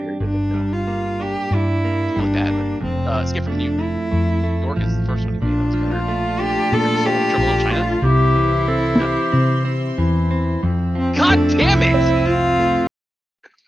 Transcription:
0.00 0.17 G2 soft
0.00 0.18 E3 soft
0.00 0.17 C4 medium
0.00 0.17 D4 medium
0.00 0.17 G4 medium
0.20 1.35 G1 medium
0.20 2.77 G2 medium
0.20 0.75 D4 medium
0.54 2.15 G3 soft
0.73 1.24 F4 medium
0.87 1.83 A#3 medium
1.20 1.51 D4 soft
1.20 1.56 G4 medium
1.51 2.08 G2 medium
1.51 2.78 D4 medium
1.55 2.21 E4 medium
1.84 2.48 A#3 soft
2.16 2.73 G1 medium
2.16 2.77 G3 medium
2.16 2.83 D4 medium
2.50 2.78 A#3 soft
2.81 3.96 F1 medium
2.81 5.41 F2 medium
2.81 3.44 C4 medium
3.14 4.75 F3 medium
3.47 3.78 A3 medium
3.47 3.83 D4 medium
3.79 4.11 A3 medium
3.79 4.78 E4 medium
4.11 4.69 F2 medium
4.11 4.42 A3 medium
4.44 5.07 A3 medium
4.76 5.34 A1 medium
4.76 5.38 F3 medium
5.09 5.38 A3 medium
5.42 6.56 A#1 medium
5.42 8.02 A#2 medium
5.42 8.00 A3 medium
5.42 5.93 D4 medium
5.42 7.99 F4 medium
5.42 8.01 D5 medium
5.42 8.00 F5 medium
5.42 8.01 A5 medium
5.73 7.37 F3 medium
5.92 6.41 F4 medium
6.08 7.04 A3 medium
6.40 6.72 D4 soft
6.40 6.76 G4 medium
6.72 7.29 A#2 medium
6.72 7.99 D4 medium
6.72 7.07 A4 loud
7.05 7.70 A3 medium
7.05 7.74 G4 loud
7.38 7.95 A#1 medium
7.38 7.99 F3 medium
7.71 7.99 A3 medium
7.71 8.06 F4 medium
8.02 9.17 C2 loud
8.02 8.35 C3 medium
8.02 10.00 E4 medium
8.02 8.64 G4 loud
8.02 10.62 G4 medium
8.02 10.61 C5 medium
8.02 10.61 E5 medium
8.02 10.62 C6 medium
8.36 9.97 E3 medium
8.68 8.99 C4 medium
8.68 8.98 A4 medium
9.00 9.31 C4 soft
9.00 9.68 G4 medium
9.32 9.91 C3 medium
9.32 9.64 C4 medium
9.65 10.30 C4 medium
9.98 10.56 E2 medium
9.98 10.60 E3 medium
9.98 10.60 E4 medium
10.31 10.60 C4 medium
10.62 12.87 F2 medium
10.62 11.21 F2 medium
10.62 12.87 F3 medium
10.62 12.87 C4 medium
10.62 12.87 C5 medium
10.62 12.87 E5 medium
10.95 11.60 F3 medium
10.95 11.13 C4 medium
11.16 11.64 D4 medium
11.29 11.58 F2 medium
11.29 12.59 A3 medium
11.29 12.76 A4 medium
11.61 12.76 C2 medium
11.61 12.87 F3 medium
11.61 12.29 E4 loud
11.94 12.25 C4 medium
11.94 12.87 C5 medium
12.26 12.87 C4 medium
12.26 12.87 F4 loud
12.59 12.87 A3 medium

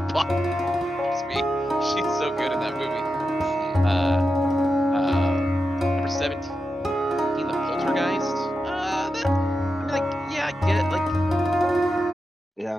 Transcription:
0.00 1.28 C#2 medium
0.00 1.90 G#2 medium
0.00 0.05 C#3 medium
0.00 3.00 C#4 medium
0.00 1.70 D#4 medium
0.00 0.29 F4 medium
0.05 0.68 C#3 medium
0.29 0.37 F4 medium
0.29 tabla tin medium
0.29 tabla ge medium
0.37 0.44 F4 medium
0.44 0.51 F4 medium
0.52 0.59 F4 medium
0.59 0.67 F4 medium
0.63 0.73 F4 medium
0.63 tabla na medium
0.68 2.53 C#3 medium
0.74 0.81 F4 medium
0.81 2.04 F4 medium
0.81 tabla ke medium
0.99 tabla na medium
1.29 3.74 C#2 medium
1.34 4.38 G#4 medium
1.34 tabla ke medium
1.68 2.38 D#4 medium
1.68 tabla te medium
1.90 4.33 G#2 medium
2.02 5.07 F4 medium
2.02 tabla te soft
2.37 2.46 D#4 medium
2.37 tabla na medium
2.46 2.54 D#4 medium
2.53 3.12 C#3 medium
2.53 2.61 D#4 medium
2.61 2.68 D#4 soft
2.68 2.75 D#4 medium
2.68 tabla na medium
2.76 2.83 D#4 soft
2.83 2.90 D#4 medium
2.91 2.98 D#4 soft
2.98 3.05 D#4 medium
3.05 3.13 D#4 soft
3.05 tabla te medium
3.12 4.95 C#3 medium
3.12 3.20 D#4 medium
3.20 3.28 D#4 medium
3.20 tabla te medium
3.28 3.40 D#4 medium
3.40 5.12 D#4 medium
3.40 tabla ke medium
3.58 tabla te medium
3.74 6.17 C#2 medium
3.74 3.83 C#4 medium
3.74 tabla na loud
3.74 tabla ge medium
3.83 3.90 C#4 soft
3.91 3.98 C#4 soft
3.98 4.05 C#4 soft
4.05 4.11 C#4 medium
4.09 4.20 C#4 soft
4.09 tabla ge medium
4.20 4.27 C#4 soft
4.27 4.35 C#4 soft
4.34 6.79 G#2 medium
4.34 4.42 C#4 soft
4.42 4.50 C#4 soft
4.42 tabla na medium
4.50 4.58 C#4 medium
4.58 4.64 C#4 soft
4.64 7.84 C#4 medium
4.78 tabla te medium
4.95 5.57 C#3 medium
5.07 5.81 F4 medium
5.12 7.18 D#4 medium
5.12 tabla na medium
5.12 tabla ge medium
5.47 tabla ge soft
5.57 7.41 C#3 medium
5.81 7.11 F4 medium
5.81 tabla tin medium
5.81 tabla ge medium
6.15 8.60 C#2 medium
6.15 tabla na medium
6.50 tabla na medium
6.79 9.24 G#2 medium
6.85 9.88 G#4 medium
6.85 tabla ke medium
7.11 7.53 F4 medium
7.18 7.87 D#4 medium
7.18 tabla te medium
7.41 8.00 C#3 medium
7.53 10.91 F4 medium
7.53 tabla te medium
7.75 7.93 F3 soft
7.75 12.13 G#3 soft
7.81 9.33 C4 soft
7.81 9.26 C#4 soft
7.86 8.91 D#4 medium
7.86 tabla na medium
8.00 9.85 C#3 soft
8.21 tabla na medium
8.56 tabla na medium
8.61 11.08 C#2 medium
8.90 10.62 D#4 medium
8.90 tabla te medium
9.24 11.67 G#2 medium
9.24 12.13 C#4 medium
9.24 tabla na loud
9.24 tabla ge medium
9.59 tabla ge medium
9.85 10.46 C#3 medium
9.93 tabla na medium
10.27 tabla te medium
10.46 12.13 C#3 medium
10.62 10.69 D#4 medium
10.62 tabla na medium
10.62 tabla ge medium
10.70 10.76 D#4 medium
10.76 10.83 D#4 medium
10.83 10.90 D#4 medium
10.91 10.97 D#4 medium
10.96 11.06 D#4 medium
10.96 tabla te medium
11.06 12.13 C#2 medium
11.06 11.14 D#4 medium
11.12 12.13 D#4 medium
11.12 tabla ge medium
11.29 11.39 F4 medium
11.29 tabla tin medium
11.29 tabla ge medium
11.39 11.45 F4 medium
11.45 11.52 F4 medium
11.53 11.60 F4 medium
11.61 11.68 F4 medium
11.61 tabla na medium
11.67 12.13 G#2 medium
11.67 11.74 F4 medium
11.75 11.82 F4 medium
11.82 12.13 F4 medium
11.97 tabla te medium

